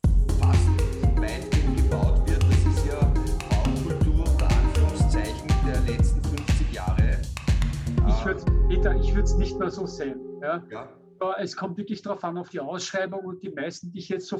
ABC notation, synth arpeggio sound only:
X:1
M:4/4
L:1/16
Q:"Swing 16ths" 1/4=121
K:Fdor
V:1 name="Synth arpeggio sound"
z4 F E B z f E z3 C z B | z4 F E B z f E z3 C z B | z4 F E B z f E z3 C z B | z16 |
F z3 F z8 z3 | z16 |]